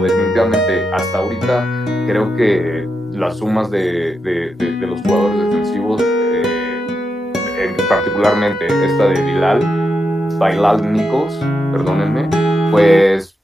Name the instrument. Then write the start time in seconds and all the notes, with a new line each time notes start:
steel-string acoustic guitar
Already playing: F#2
0.08 A#4
0.53 D#5
0.99 C#5
1.41 B2 B4
1.86 D#4
4.60 B3
5.05 G#3 G#4
5.51 B3
5.98 B3 A#4
6.44 B4
6.88 B3
7.35 C#5
7.79 B4
8.24 B4
8.69 C#3 A#4
9.15 G#4
9.61 E3
10.52 E5
10.97 G#4 E5
11.41 C#3
11.87 D#3
12.31 E3 G#4
12.77 E4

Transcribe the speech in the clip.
definitivamente hasta ahorita creo que las sumas de, los jugadores defensivos, eh, particularmente esta de Bilal, Bilal Nichols, perdónenme, pues